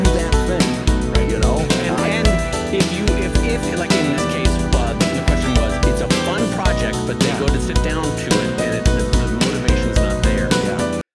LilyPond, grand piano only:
\new Staff \with { instrumentName = "Grand piano" } { \time 4/4 \key b \phrygian \tempo 4 = 109 b'2 a'4 c''8 d''8 | e''4. b'4. e''8 d''8~ | d''4 e''8 e''8 d''8 b'8 c''8 d''8 | dis''2 b'4 c''8 dis''8 |
b'4. c''8 dis''8 c''8 b'8 d''8 | }